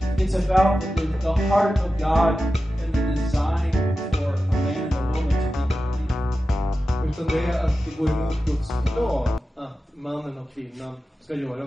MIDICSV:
0, 0, Header, 1, 5, 480
1, 0, Start_track
1, 0, Tempo, 789162
1, 1071, Time_signature, 4, 2, 24, 8
1, 5705, End_track
2, 0, Start_track
2, 0, Title_t, "Clean electric guitar"
2, 0, Program_c, 0, 27
2, 8, Note_on_c, 0, 66, 51
2, 11, Note_on_c, 0, 62, 59
2, 16, Note_on_c, 0, 59, 49
2, 17, Note_on_c, 0, 54, 46
2, 62, Note_off_c, 0, 66, 0
2, 64, Note_off_c, 0, 62, 0
2, 66, Note_off_c, 0, 59, 0
2, 67, Note_off_c, 0, 54, 0
2, 346, Note_on_c, 0, 55, 88
2, 350, Note_on_c, 0, 59, 106
2, 353, Note_on_c, 0, 62, 85
2, 356, Note_on_c, 0, 67, 101
2, 442, Note_off_c, 0, 55, 0
2, 445, Note_off_c, 0, 59, 0
2, 446, Note_off_c, 0, 62, 0
2, 447, Note_off_c, 0, 67, 0
2, 491, Note_on_c, 0, 67, 60
2, 494, Note_on_c, 0, 62, 60
2, 500, Note_on_c, 0, 55, 49
2, 500, Note_on_c, 0, 59, 57
2, 544, Note_off_c, 0, 67, 0
2, 545, Note_off_c, 0, 62, 0
2, 548, Note_off_c, 0, 55, 0
2, 548, Note_off_c, 0, 59, 0
2, 833, Note_on_c, 0, 55, 91
2, 836, Note_on_c, 0, 59, 89
2, 839, Note_on_c, 0, 62, 88
2, 842, Note_on_c, 0, 67, 105
2, 926, Note_off_c, 0, 55, 0
2, 927, Note_off_c, 0, 59, 0
2, 929, Note_off_c, 0, 62, 0
2, 930, Note_off_c, 0, 67, 0
2, 968, Note_on_c, 0, 67, 66
2, 973, Note_on_c, 0, 62, 68
2, 976, Note_on_c, 0, 59, 55
2, 979, Note_on_c, 0, 55, 59
2, 1022, Note_off_c, 0, 67, 0
2, 1024, Note_off_c, 0, 62, 0
2, 1026, Note_off_c, 0, 59, 0
2, 1028, Note_off_c, 0, 55, 0
2, 1305, Note_on_c, 0, 57, 99
2, 1309, Note_on_c, 0, 61, 91
2, 1313, Note_on_c, 0, 64, 95
2, 1315, Note_on_c, 0, 69, 101
2, 1402, Note_off_c, 0, 57, 0
2, 1404, Note_off_c, 0, 61, 0
2, 1406, Note_off_c, 0, 64, 0
2, 1407, Note_off_c, 0, 69, 0
2, 1447, Note_on_c, 0, 69, 71
2, 1451, Note_on_c, 0, 64, 69
2, 1455, Note_on_c, 0, 61, 71
2, 1458, Note_on_c, 0, 57, 60
2, 1502, Note_off_c, 0, 69, 0
2, 1504, Note_off_c, 0, 64, 0
2, 1506, Note_off_c, 0, 61, 0
2, 1507, Note_off_c, 0, 57, 0
2, 1785, Note_on_c, 0, 57, 74
2, 1789, Note_on_c, 0, 61, 83
2, 1794, Note_on_c, 0, 64, 87
2, 1798, Note_on_c, 0, 69, 77
2, 1882, Note_off_c, 0, 57, 0
2, 1884, Note_off_c, 0, 61, 0
2, 1886, Note_off_c, 0, 64, 0
2, 1888, Note_off_c, 0, 69, 0
2, 1924, Note_on_c, 0, 69, 58
2, 1927, Note_on_c, 0, 64, 49
2, 1929, Note_on_c, 0, 61, 58
2, 1933, Note_on_c, 0, 57, 48
2, 1980, Note_off_c, 0, 69, 0
2, 1982, Note_off_c, 0, 64, 0
2, 1983, Note_off_c, 0, 61, 0
2, 1985, Note_off_c, 0, 57, 0
2, 2270, Note_on_c, 0, 54, 85
2, 2271, Note_on_c, 0, 57, 93
2, 2277, Note_on_c, 0, 62, 90
2, 2279, Note_on_c, 0, 66, 93
2, 2364, Note_off_c, 0, 54, 0
2, 2365, Note_off_c, 0, 57, 0
2, 2368, Note_off_c, 0, 62, 0
2, 2369, Note_off_c, 0, 66, 0
2, 2409, Note_on_c, 0, 66, 64
2, 2413, Note_on_c, 0, 62, 58
2, 2416, Note_on_c, 0, 57, 54
2, 2419, Note_on_c, 0, 54, 52
2, 2462, Note_off_c, 0, 66, 0
2, 2465, Note_off_c, 0, 62, 0
2, 2466, Note_off_c, 0, 57, 0
2, 2467, Note_off_c, 0, 54, 0
2, 2750, Note_on_c, 0, 54, 77
2, 2753, Note_on_c, 0, 57, 89
2, 2756, Note_on_c, 0, 62, 84
2, 2760, Note_on_c, 0, 66, 97
2, 2844, Note_off_c, 0, 54, 0
2, 2846, Note_off_c, 0, 57, 0
2, 2847, Note_off_c, 0, 62, 0
2, 2849, Note_off_c, 0, 66, 0
2, 2890, Note_on_c, 0, 66, 74
2, 2892, Note_on_c, 0, 62, 72
2, 2897, Note_on_c, 0, 57, 64
2, 2902, Note_on_c, 0, 54, 59
2, 2943, Note_off_c, 0, 66, 0
2, 2944, Note_off_c, 0, 62, 0
2, 2947, Note_off_c, 0, 57, 0
2, 2949, Note_off_c, 0, 54, 0
2, 3227, Note_on_c, 0, 54, 77
2, 3232, Note_on_c, 0, 59, 81
2, 3234, Note_on_c, 0, 62, 83
2, 3238, Note_on_c, 0, 66, 99
2, 3323, Note_off_c, 0, 54, 0
2, 3325, Note_off_c, 0, 59, 0
2, 3326, Note_off_c, 0, 62, 0
2, 3329, Note_off_c, 0, 66, 0
2, 5705, End_track
3, 0, Start_track
3, 0, Title_t, "Clav"
3, 0, Program_c, 1, 7
3, 2991, Note_on_c, 1, 47, 90
3, 3135, Note_off_c, 1, 47, 0
3, 3369, Note_on_c, 1, 49, 79
3, 3430, Note_off_c, 1, 49, 0
3, 3470, Note_on_c, 1, 47, 89
3, 3614, Note_off_c, 1, 47, 0
3, 3712, Note_on_c, 1, 47, 93
3, 3856, Note_off_c, 1, 47, 0
3, 3947, Note_on_c, 1, 43, 83
3, 4092, Note_off_c, 1, 43, 0
3, 4186, Note_on_c, 1, 47, 76
3, 4271, Note_off_c, 1, 47, 0
3, 4428, Note_on_c, 1, 47, 79
3, 4573, Note_off_c, 1, 47, 0
3, 4907, Note_on_c, 1, 45, 90
3, 5052, Note_off_c, 1, 45, 0
3, 5290, Note_on_c, 1, 47, 72
3, 5350, Note_off_c, 1, 47, 0
3, 5391, Note_on_c, 1, 45, 82
3, 5535, Note_off_c, 1, 45, 0
3, 5633, Note_on_c, 1, 45, 84
3, 5705, Note_off_c, 1, 45, 0
3, 5705, End_track
4, 0, Start_track
4, 0, Title_t, "Sub bass"
4, 0, Program_c, 2, 38
4, 0, Note_on_c, 2, 35, 99
4, 86, Note_off_c, 2, 35, 0
4, 114, Note_on_c, 2, 31, 111
4, 325, Note_off_c, 2, 31, 0
4, 353, Note_on_c, 2, 35, 98
4, 476, Note_off_c, 2, 35, 0
4, 594, Note_on_c, 2, 35, 91
4, 928, Note_off_c, 2, 35, 0
4, 1076, Note_on_c, 2, 33, 97
4, 1409, Note_off_c, 2, 33, 0
4, 1461, Note_on_c, 2, 35, 87
4, 1545, Note_off_c, 2, 35, 0
4, 1552, Note_on_c, 2, 33, 88
4, 1763, Note_off_c, 2, 33, 0
4, 1794, Note_on_c, 2, 33, 97
4, 2005, Note_off_c, 2, 33, 0
4, 2035, Note_on_c, 2, 38, 104
4, 2245, Note_off_c, 2, 38, 0
4, 2276, Note_on_c, 2, 42, 81
4, 2397, Note_off_c, 2, 42, 0
4, 2513, Note_on_c, 2, 42, 98
4, 2847, Note_off_c, 2, 42, 0
4, 2995, Note_on_c, 2, 35, 116
4, 3328, Note_off_c, 2, 35, 0
4, 3380, Note_on_c, 2, 37, 101
4, 3465, Note_off_c, 2, 37, 0
4, 3472, Note_on_c, 2, 35, 96
4, 3683, Note_off_c, 2, 35, 0
4, 3713, Note_on_c, 2, 35, 101
4, 3924, Note_off_c, 2, 35, 0
4, 3955, Note_on_c, 2, 31, 118
4, 4165, Note_off_c, 2, 31, 0
4, 4197, Note_on_c, 2, 35, 88
4, 4318, Note_off_c, 2, 35, 0
4, 4435, Note_on_c, 2, 35, 94
4, 4768, Note_off_c, 2, 35, 0
4, 4914, Note_on_c, 2, 33, 94
4, 5248, Note_off_c, 2, 33, 0
4, 5300, Note_on_c, 2, 35, 83
4, 5384, Note_off_c, 2, 35, 0
4, 5397, Note_on_c, 2, 33, 84
4, 5606, Note_off_c, 2, 33, 0
4, 5637, Note_on_c, 2, 33, 97
4, 5705, Note_off_c, 2, 33, 0
4, 5705, End_track
5, 0, Start_track
5, 0, Title_t, "Drums"
5, 4, Note_on_c, 9, 42, 58
5, 65, Note_off_c, 9, 42, 0
5, 110, Note_on_c, 9, 36, 88
5, 111, Note_on_c, 9, 42, 76
5, 170, Note_off_c, 9, 36, 0
5, 172, Note_off_c, 9, 42, 0
5, 247, Note_on_c, 9, 42, 47
5, 308, Note_off_c, 9, 42, 0
5, 344, Note_on_c, 9, 42, 70
5, 351, Note_on_c, 9, 36, 81
5, 405, Note_off_c, 9, 42, 0
5, 411, Note_off_c, 9, 36, 0
5, 490, Note_on_c, 9, 42, 62
5, 551, Note_off_c, 9, 42, 0
5, 589, Note_on_c, 9, 36, 101
5, 590, Note_on_c, 9, 42, 77
5, 593, Note_on_c, 9, 37, 116
5, 650, Note_off_c, 9, 36, 0
5, 650, Note_off_c, 9, 42, 0
5, 653, Note_off_c, 9, 37, 0
5, 733, Note_on_c, 9, 42, 50
5, 794, Note_off_c, 9, 42, 0
5, 828, Note_on_c, 9, 46, 79
5, 829, Note_on_c, 9, 36, 102
5, 889, Note_off_c, 9, 46, 0
5, 890, Note_off_c, 9, 36, 0
5, 971, Note_on_c, 9, 42, 57
5, 1031, Note_off_c, 9, 42, 0
5, 1070, Note_on_c, 9, 36, 105
5, 1071, Note_on_c, 9, 42, 80
5, 1131, Note_off_c, 9, 36, 0
5, 1131, Note_off_c, 9, 42, 0
5, 1208, Note_on_c, 9, 42, 50
5, 1269, Note_off_c, 9, 42, 0
5, 1309, Note_on_c, 9, 42, 70
5, 1313, Note_on_c, 9, 36, 86
5, 1370, Note_off_c, 9, 42, 0
5, 1374, Note_off_c, 9, 36, 0
5, 1449, Note_on_c, 9, 42, 51
5, 1510, Note_off_c, 9, 42, 0
5, 1548, Note_on_c, 9, 36, 112
5, 1551, Note_on_c, 9, 37, 121
5, 1551, Note_on_c, 9, 42, 106
5, 1609, Note_off_c, 9, 36, 0
5, 1612, Note_off_c, 9, 37, 0
5, 1612, Note_off_c, 9, 42, 0
5, 1689, Note_on_c, 9, 42, 47
5, 1750, Note_off_c, 9, 42, 0
5, 1789, Note_on_c, 9, 42, 74
5, 1790, Note_on_c, 9, 36, 94
5, 1850, Note_off_c, 9, 42, 0
5, 1851, Note_off_c, 9, 36, 0
5, 1922, Note_on_c, 9, 42, 60
5, 1983, Note_off_c, 9, 42, 0
5, 2030, Note_on_c, 9, 36, 98
5, 2032, Note_on_c, 9, 42, 77
5, 2091, Note_off_c, 9, 36, 0
5, 2093, Note_off_c, 9, 42, 0
5, 2170, Note_on_c, 9, 42, 41
5, 2230, Note_off_c, 9, 42, 0
5, 2266, Note_on_c, 9, 42, 72
5, 2271, Note_on_c, 9, 36, 79
5, 2327, Note_off_c, 9, 42, 0
5, 2332, Note_off_c, 9, 36, 0
5, 2413, Note_on_c, 9, 42, 59
5, 2474, Note_off_c, 9, 42, 0
5, 2510, Note_on_c, 9, 36, 103
5, 2513, Note_on_c, 9, 42, 81
5, 2516, Note_on_c, 9, 37, 116
5, 2571, Note_off_c, 9, 36, 0
5, 2574, Note_off_c, 9, 42, 0
5, 2577, Note_off_c, 9, 37, 0
5, 2654, Note_on_c, 9, 42, 53
5, 2715, Note_off_c, 9, 42, 0
5, 2747, Note_on_c, 9, 46, 71
5, 2750, Note_on_c, 9, 36, 98
5, 2808, Note_off_c, 9, 46, 0
5, 2810, Note_off_c, 9, 36, 0
5, 2887, Note_on_c, 9, 42, 53
5, 2948, Note_off_c, 9, 42, 0
5, 2986, Note_on_c, 9, 42, 77
5, 2989, Note_on_c, 9, 36, 110
5, 3047, Note_off_c, 9, 42, 0
5, 3050, Note_off_c, 9, 36, 0
5, 3122, Note_on_c, 9, 42, 53
5, 3133, Note_on_c, 9, 37, 68
5, 3183, Note_off_c, 9, 42, 0
5, 3194, Note_off_c, 9, 37, 0
5, 3224, Note_on_c, 9, 42, 74
5, 3231, Note_on_c, 9, 36, 91
5, 3285, Note_off_c, 9, 42, 0
5, 3291, Note_off_c, 9, 36, 0
5, 3366, Note_on_c, 9, 42, 49
5, 3427, Note_off_c, 9, 42, 0
5, 3467, Note_on_c, 9, 36, 107
5, 3470, Note_on_c, 9, 37, 106
5, 3470, Note_on_c, 9, 42, 85
5, 3528, Note_off_c, 9, 36, 0
5, 3530, Note_off_c, 9, 37, 0
5, 3531, Note_off_c, 9, 42, 0
5, 3604, Note_on_c, 9, 42, 49
5, 3665, Note_off_c, 9, 42, 0
5, 3705, Note_on_c, 9, 42, 72
5, 3709, Note_on_c, 9, 36, 92
5, 3765, Note_off_c, 9, 42, 0
5, 3770, Note_off_c, 9, 36, 0
5, 3842, Note_on_c, 9, 42, 56
5, 3903, Note_off_c, 9, 42, 0
5, 3950, Note_on_c, 9, 36, 97
5, 3950, Note_on_c, 9, 42, 80
5, 4010, Note_off_c, 9, 36, 0
5, 4011, Note_off_c, 9, 42, 0
5, 4089, Note_on_c, 9, 42, 46
5, 4150, Note_off_c, 9, 42, 0
5, 4184, Note_on_c, 9, 42, 69
5, 4192, Note_on_c, 9, 36, 81
5, 4245, Note_off_c, 9, 42, 0
5, 4253, Note_off_c, 9, 36, 0
5, 4334, Note_on_c, 9, 42, 56
5, 4394, Note_off_c, 9, 42, 0
5, 4431, Note_on_c, 9, 36, 103
5, 4434, Note_on_c, 9, 42, 82
5, 4437, Note_on_c, 9, 37, 111
5, 4492, Note_off_c, 9, 36, 0
5, 4494, Note_off_c, 9, 42, 0
5, 4498, Note_off_c, 9, 37, 0
5, 4575, Note_on_c, 9, 42, 53
5, 4636, Note_off_c, 9, 42, 0
5, 4669, Note_on_c, 9, 46, 77
5, 4670, Note_on_c, 9, 36, 89
5, 4730, Note_off_c, 9, 46, 0
5, 4731, Note_off_c, 9, 36, 0
5, 4809, Note_on_c, 9, 42, 53
5, 4870, Note_off_c, 9, 42, 0
5, 4907, Note_on_c, 9, 42, 67
5, 4910, Note_on_c, 9, 36, 104
5, 4968, Note_off_c, 9, 42, 0
5, 4971, Note_off_c, 9, 36, 0
5, 5046, Note_on_c, 9, 42, 53
5, 5057, Note_on_c, 9, 37, 62
5, 5107, Note_off_c, 9, 42, 0
5, 5118, Note_off_c, 9, 37, 0
5, 5149, Note_on_c, 9, 42, 70
5, 5153, Note_on_c, 9, 36, 80
5, 5210, Note_off_c, 9, 42, 0
5, 5214, Note_off_c, 9, 36, 0
5, 5291, Note_on_c, 9, 42, 47
5, 5351, Note_off_c, 9, 42, 0
5, 5390, Note_on_c, 9, 36, 113
5, 5392, Note_on_c, 9, 37, 104
5, 5393, Note_on_c, 9, 42, 97
5, 5451, Note_off_c, 9, 36, 0
5, 5453, Note_off_c, 9, 37, 0
5, 5453, Note_off_c, 9, 42, 0
5, 5530, Note_on_c, 9, 42, 47
5, 5591, Note_off_c, 9, 42, 0
5, 5631, Note_on_c, 9, 42, 71
5, 5633, Note_on_c, 9, 36, 93
5, 5692, Note_off_c, 9, 42, 0
5, 5694, Note_off_c, 9, 36, 0
5, 5705, End_track
0, 0, End_of_file